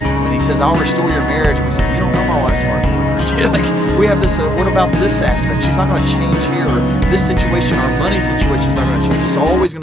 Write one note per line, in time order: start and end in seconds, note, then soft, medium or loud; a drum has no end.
0.00 0.12 F3 medium
0.00 0.12 G#3 medium
0.00 1.78 D#4 medium
0.00 2.80 D#4 medium
0.00 9.67 D#5 medium
0.05 0.36 C#2 medium
0.05 2.83 C#3 medium
0.05 2.81 F#3 medium
0.05 2.81 B3 medium
0.05 2.82 B4 medium
0.05 closed hi-hat medium
0.40 0.86 C#2 medium
0.40 1.08 F#3 medium
0.40 closed hi-hat medium
0.74 1.43 B3 medium
0.74 snare medium
0.74 closed hi-hat medium
1.09 1.40 C#2 medium
1.09 2.91 F#3 soft
1.09 closed hi-hat soft
1.44 1.75 C#2 medium
1.44 2.13 B3 medium
1.44 kick medium
1.44 closed hi-hat medium
1.79 2.10 B1 medium
1.79 2.49 D#4 medium
1.79 kick medium
1.79 closed hi-hat soft
2.14 2.45 A#1 medium
2.14 2.91 B3 medium
2.14 snare loud
2.14 closed hi-hat medium
2.48 2.79 B1 medium
2.48 3.22 D#4 medium
2.48 kick medium
2.48 closed hi-hat medium
2.84 3.14 C#2 medium
2.84 5.62 C#3 medium
2.84 5.60 F3 medium
2.84 5.60 C#4 medium
2.84 5.60 D#4 medium
2.84 5.60 G#4 medium
2.84 kick medium
2.84 closed hi-hat medium
3.19 3.65 C#2 medium
3.19 3.87 F3 medium
3.19 closed hi-hat medium
3.54 4.23 G#3 medium
3.54 snare medium
3.54 closed hi-hat medium
3.88 4.19 C#2 medium
3.88 5.70 F3 medium
3.88 closed hi-hat medium
4.24 4.54 C#2 medium
4.24 4.92 G#3 medium
4.24 kick medium
4.24 closed hi-hat medium
4.58 4.89 B1 medium
4.58 5.28 D#4 medium
4.58 closed hi-hat soft
4.93 5.24 A#1 medium
4.93 5.70 G#3 medium
4.93 snare loud
4.93 closed hi-hat medium
5.28 5.59 B1 medium
5.28 7.37 D#4 medium
5.28 kick medium
5.28 closed hi-hat medium
5.61 5.94 C#2 medium
5.61 8.40 C#3 medium
5.61 8.38 F#3 medium
5.61 8.38 B3 medium
5.61 9.67 D#4 medium
5.61 8.38 B4 medium
5.61 closed hi-hat medium
5.98 6.44 C#2 medium
5.98 6.67 F#3 medium
5.98 closed hi-hat medium
6.33 7.02 B3 medium
6.33 snare loud
6.33 closed hi-hat medium
6.67 6.98 C#2 medium
6.67 8.49 F#3 soft
6.67 closed hi-hat medium
7.02 7.33 C#2 medium
7.02 7.71 B3 medium
7.02 kick medium
7.02 closed hi-hat medium
7.36 7.68 B1 medium
7.36 8.06 D#4 medium
7.36 kick medium
7.36 closed hi-hat soft
7.71 8.03 A#1 medium
7.71 8.49 B3 medium
7.71 snare loud
7.71 closed hi-hat medium
8.06 8.38 B1 medium
8.06 8.79 D#4 medium
8.06 closed hi-hat medium
8.41 8.72 C#2 medium
8.41 9.67 C#3 medium
8.41 9.67 F3 medium
8.41 9.67 C#4 medium
8.41 9.67 G#4 medium
8.41 kick loud
8.41 closed hi-hat medium
8.76 9.23 C#2 medium
8.76 9.45 F3 medium
8.76 closed hi-hat medium
9.11 9.67 G#3 medium
9.11 snare loud
9.11 closed hi-hat medium
9.46 9.67 C#2 medium
9.46 9.67 F3 soft
9.46 closed hi-hat medium